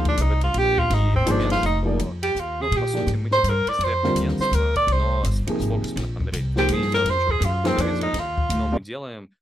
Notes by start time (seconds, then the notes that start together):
Already playing: D2 F3 A#3 D#4 G#4 C5
0.05 D4, kick, ride
0.17 C2, hi-hat pedal, ride
0.22 D#4
0.41 F4, ride
0.54 A#1, ride
0.58 G4
0.78 F4, kick
0.90 G#1 D#4, snare, ride
1.14 C4, kick
1.26 G1 F3 A#3 D#4 G#4 C5, hi-hat pedal, ride
1.31 D4
1.39 snare
1.50 F4, snare, ride
1.62 F1 D#4, ride
1.85 F3 A#3 D#4 G#4 D5
1.99 F2, hi-hat pedal, ride
2.23 G4, ride
2.35 D#2, hi-hat pedal
2.40 F4
2.62 G#4
2.71 A#2, ride
2.77 G4
2.93 F3 A#3 D#4 G#4 D5, snare
3.07 G#2, ride
3.31 C5, snare
3.43 G2, hi-hat pedal, ride
3.49 A#4
3.67 D5, muted upright bass stroke, ride
3.79 F2, ride
3.84 C5
4.03 D3 G3 C4 F4 A#4, snare
4.15 D#2, hi-hat pedal, ride
4.28 snare
4.39 C5, muted upright bass stroke, snare
4.51 D2 A#4, hi-hat pedal, ride
4.76 D5, kick, ride
4.87 C2, ride
4.92 C5
5.23 G1, hi-hat pedal, ride
5.47 C3 F3 A#3 D#4 G#4, muted upright bass stroke, ride
5.60 G#1, hi-hat pedal
5.83 muted upright bass stroke, ride
5.96 A#1, snare, ride
6.20 kick
6.32 C2, hi-hat pedal, ride
6.56 F3 A#3 D#4 G4 G#4 C5, snare
6.68 G2, hi-hat pedal, ride
6.73 G#4
6.82 snare
6.92 A#4, snare, ride
7.05 F2, snare, ride
7.10 C5
7.29 G#4, kick
7.41 F#2, hi-hat pedal, ride
7.45 F4
7.64 F3 A#3 C4 D#4 G#4 C5, snare, ride
7.77 F2 D4, hi-hat pedal, ride
8.01 D#4, ride
8.13 D#2, snare, ride
8.19 F4
8.38 kick
8.49 D2, hi-hat pedal, ride
8.72 G3 C4 F4 A#4 D5